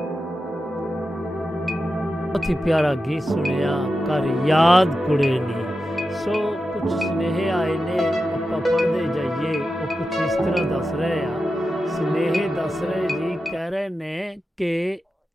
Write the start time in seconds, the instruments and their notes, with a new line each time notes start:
Already playing: upright piano F2 A3 B3 C4 E4 G4, string section F2 E3 A3 G4 B4, synth texture E4 E5
1.68 claves
2.43 claves
2.78 claves
3.28 upright piano G2 A3, string section G2 D3 B3 F#4
3.33 upright piano B3 F#4
3.45 claves
5.09 string section E4
5.23 claves
5.98 claves
6.34 claves
6.82 upright piano F#2 A3, string section F#4
6.87 string section F#2 E3 A3, upright piano C#4
6.91 upright piano E4
7.01 claves
7.99 digital synth lead E5
8.13 digital synth lead E5
8.64 string section E4, digital synth lead B4
8.78 claves
9.54 claves
9.90 claves
10.12 digital synth lead C#5
10.39 upright piano E2 G3
10.43 string section E2 D3 G3 F#4, upright piano B3 D4 F#4
10.57 claves
12.34 claves
13.09 claves
13.46 claves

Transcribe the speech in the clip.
ਬਹੁਤ ਹੀ ਪਿਆਰਾ ਗੀਤ ਸੁਣਿਆ ਕਰ ਯਾਦ ਕੁੜੇ ਨੀ। ਸੋ ਕੁਝ ਸੁਨੇਹੇ ਆਏ ਨੇ, ਆਪਾਂ ਪੜ੍ਹਦੇ ਜਾਈਏ, ਉਹ ਕੁਝ ਇਸ ਤਰ੍ਹਾਂ ਦੱਸ ਰਹੇ ਆ ਸੁਨੇਹੇ ਦੱਸ ਰਹੇ ਜੀ, ਕਹਿ ਰਹੇ ਨੇ ਕਿ